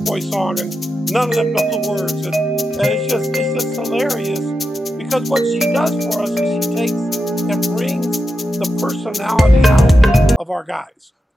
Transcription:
0.00 5.31 D#3 medium
0.00 1.28 G#3 medium
0.00 3.30 C4 medium
0.00 1.28 F4 medium
0.06 shaker medium
0.21 shaker soft
0.32 shaker soft
0.57 shaker medium
0.71 shaker soft
0.82 shaker medium
1.07 shaker medium
1.22 shaker soft
1.32 9.35 A#3 medium
1.32 5.31 G4 medium
1.32 1.58 A#4 medium
1.32 shaker soft
1.57 2.31 D#5 loud
1.57 shaker medium
1.72 shaker soft
1.83 shaker soft
1.98 shaker soft
2.08 shaker medium
2.23 shaker soft
2.33 2.85 D#5 loud
2.33 shaker soft
2.59 shaker medium
2.73 shaker soft
2.84 3.30 C5 medium
2.84 shaker medium
3.09 shaker medium
3.24 shaker soft
3.34 5.34 D4 medium
3.34 4.31 C5 medium
3.34 shaker soft
3.60 shaker medium
3.74 shaker soft
3.85 shaker soft
3.99 shaker soft
4.10 shaker medium
4.25 shaker soft
4.35 shaker soft
4.61 shaker medium
4.75 shaker soft
4.86 shaker soft
5.11 shaker medium
5.25 shaker soft
5.36 9.35 F3 medium
5.36 9.35 D4 medium
5.36 9.35 G#4 medium
5.36 5.62 A#4 medium
5.36 shaker soft
5.61 6.36 D5 loud
5.61 shaker medium
5.76 shaker soft
5.86 shaker soft
6.01 shaker soft
6.12 shaker medium
6.26 shaker soft
6.37 8.85 D5 medium
6.37 shaker soft
6.62 shaker medium
6.77 shaker soft
6.87 shaker soft
7.12 shaker medium
7.27 shaker soft
7.38 shaker soft
7.52 shaker soft
7.63 shaker medium
7.77 shaker soft
7.88 shaker soft
8.03 shaker soft
8.13 shaker medium
8.28 shaker soft
8.39 shaker soft
8.53 shaker soft
8.64 shaker medium
8.78 shaker soft
8.89 shaker soft
9.15 shaker medium
9.29 shaker soft
9.39 10.08 C2 loud
9.39 10.36 D#3 medium
9.39 10.36 A#3 medium
9.39 10.36 C4 medium
9.39 10.36 G4 medium
9.39 9.65 C5 loud
9.39 kick loud
9.39 closed hi-hat medium
9.39 impact medium
9.39 shaker medium
9.53 9.63 C4 medium
9.64 10.10 D#5 loud
9.64 cross-stick loud
9.64 shaker loud
9.78 9.89 A#3 medium
9.78 closed hi-hat soft
9.78 mid tom medium
9.78 high conga medium
9.78 shaker soft
9.89 kick loud
9.89 closed hi-hat medium
9.89 shaker medium
10.04 10.10 G3 medium
10.04 cross-stick medium
10.04 shaker soft
10.08 10.14 F5 medium
10.14 10.36 G1 loud
10.14 10.36 D#5 loud
10.14 low conga loud
10.14 shaker medium
10.29 10.36 A#3 loud
10.29 closed hi-hat soft
10.29 shaker soft

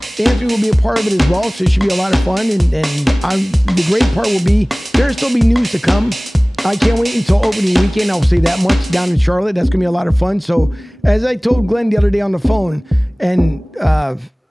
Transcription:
0.02 open hi-hat medium
0.17 open hi-hat medium
0.26 kick loud
0.26 snare loud
0.49 open hi-hat loud
0.64 closed hi-hat medium
0.73 kick loud
0.73 closed hi-hat medium
0.96 cross-stick medium
0.96 open hi-hat medium
1.11 closed hi-hat medium
1.20 kick loud
1.20 snare loud
1.34 closed hi-hat soft
1.43 open hi-hat medium
1.58 closed hi-hat soft
1.66 kick loud
1.66 closed hi-hat medium
1.81 cross-stick soft
1.90 open hi-hat loud
2.13 kick loud
2.13 snare loud
2.37 open hi-hat loud
2.51 closed hi-hat medium
2.60 kick loud
2.60 closed hi-hat medium
2.84 cross-stick medium
2.84 open hi-hat loud
2.98 closed hi-hat medium
3.07 kick loud
3.07 snare loud
3.21 closed hi-hat medium
3.30 open hi-hat loud
3.54 kick loud
3.54 closed hi-hat medium
3.68 cross-stick medium
3.77 open hi-hat loud
3.92 open hi-hat medium
4.01 kick loud
4.01 snare loud
4.24 open hi-hat loud
4.39 closed hi-hat medium
4.47 kick loud
4.47 closed hi-hat medium
4.71 cross-stick medium
4.71 open hi-hat loud
4.85 closed hi-hat medium
4.94 kick loud
4.94 snare loud
5.09 closed hi-hat medium
5.18 open hi-hat loud
5.32 closed hi-hat soft
5.41 kick loud
5.41 closed hi-hat medium
5.56 cross-stick soft
5.65 open hi-hat loud
5.88 kick loud
5.88 snare loud
6.12 open hi-hat loud
6.26 closed hi-hat medium
6.35 kick loud
6.35 closed hi-hat medium
6.59 cross-stick medium
6.59 open hi-hat loud
6.73 closed hi-hat medium
6.82 kick loud
6.82 snare loud
6.96 closed hi-hat medium
7.05 open hi-hat loud
7.29 kick loud
7.29 closed hi-hat medium
7.43 cross-stick medium
7.43 closed hi-hat soft
7.52 open hi-hat loud
7.67 open hi-hat medium
7.76 kick loud
7.76 snare loud
7.99 open hi-hat loud
8.14 closed hi-hat medium
8.23 kick loud
8.23 closed hi-hat medium
8.37 kick medium
8.46 cross-stick medium
8.46 open hi-hat loud
8.61 closed hi-hat medium
8.69 kick loud
8.69 snare loud
8.84 closed hi-hat medium
8.93 open hi-hat loud
9.08 closed hi-hat soft
9.16 kick loud
9.16 crash medium
9.63 kick loud
9.63 snare loud
10.10 kick loud
10.57 kick loud
10.57 snare loud
11.04 kick loud
11.51 kick loud
11.51 snare loud
11.98 kick loud
12.44 kick loud
12.44 snare loud
12.91 kick loud
13.38 kick loud
13.38 snare loud
13.85 kick loud

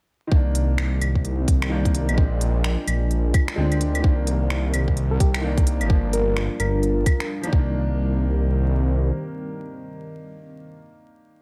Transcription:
0.27 1.67 D#3 medium
0.27 2.16 D#3 medium
0.27 2.16 C4 medium
0.31 1.00 C2 medium
0.31 2.16 G3 medium
0.31 1.69 A#3 medium
0.31 7.49 A#4 medium
0.31 kick loud
0.36 1.71 D4 medium
0.55 closed hi-hat medium
0.78 finger snap medium
1.01 1.47 C2 loud
1.01 closed hi-hat medium
1.01 claves medium
1.15 kick medium
1.25 closed hi-hat soft
1.48 2.10 C2 medium
1.48 kick loud
1.48 closed hi-hat medium
1.62 finger snap loud
1.62 claves soft
1.70 1.83 D#3 medium
1.70 1.84 A#3 medium
1.74 1.85 D4 loud
1.85 kick loud
1.85 closed hi-hat soft
1.95 closed hi-hat medium
2.09 2.77 A#1 loud
2.09 closed hi-hat soft
2.09 claves medium
2.14 3.53 G#3 medium
2.14 4.02 G#3 medium
2.14 4.02 D4 medium
2.14 4.02 F4 medium
2.14 kick loud
2.18 3.55 C4 medium
2.18 3.57 D4 medium
2.41 closed hi-hat medium
2.64 finger snap loud
2.88 3.33 A#1 loud
2.88 closed hi-hat medium
2.88 claves medium
3.11 closed hi-hat soft
3.34 kick loud
3.34 closed hi-hat medium
3.34 claves medium
3.48 finger snap loud
3.56 4.03 D2 loud
3.56 3.69 G#3 medium
3.56 3.70 C4 medium
3.56 3.71 D4 loud
3.72 closed hi-hat soft
3.72 claves soft
3.81 closed hi-hat medium
3.95 closed hi-hat soft
3.95 claves medium
4.01 4.73 C2 loud
4.01 5.40 D#3 medium
4.01 5.88 D#3 medium
4.01 5.88 G3 medium
4.01 5.42 A#3 medium
4.01 5.88 C4 medium
4.01 kick loud
4.09 5.44 D4 medium
4.27 closed hi-hat medium
4.50 finger snap loud
4.74 5.19 C2 loud
4.74 closed hi-hat medium
4.74 claves medium
4.88 kick medium
4.97 closed hi-hat soft
5.11 5.18 A#4 medium
5.20 5.82 C2 medium
5.20 5.45 G4 medium
5.20 kick loud
5.20 closed hi-hat medium
5.34 finger snap loud
5.34 claves soft
5.41 5.55 D#3 medium
5.41 5.56 A#3 medium
5.45 5.57 D4 loud
5.58 kick loud
5.58 closed hi-hat soft
5.67 closed hi-hat medium
5.81 6.49 G1 loud
5.81 closed hi-hat soft
5.81 claves medium
5.86 7.25 F3 medium
5.86 kick loud
5.90 7.51 G3 medium
5.90 7.27 A#3 medium
5.90 7.51 D4 medium
5.90 7.29 D4 medium
5.90 7.51 F4 medium
6.13 6.38 A#4 medium
6.13 closed hi-hat medium
6.37 finger snap loud
6.59 7.05 G1 loud
6.59 7.26 A#4 loud
6.59 closed hi-hat medium
6.59 claves medium
6.83 closed hi-hat soft
7.06 kick loud
7.06 closed hi-hat medium
7.06 claves medium
7.20 finger snap loud
7.42 7.52 F3 medium
7.42 7.52 A#3 medium
7.42 closed hi-hat soft
7.42 claves soft
7.46 10.74 D#3 medium
7.46 7.54 D4 medium
7.53 9.12 C2 medium
7.53 10.79 D#3 medium
7.53 10.79 G3 medium
7.53 10.80 A#3 medium
7.53 10.79 C4 medium
7.53 10.79 A#4 medium
7.53 kick loud
7.59 10.85 D4 medium

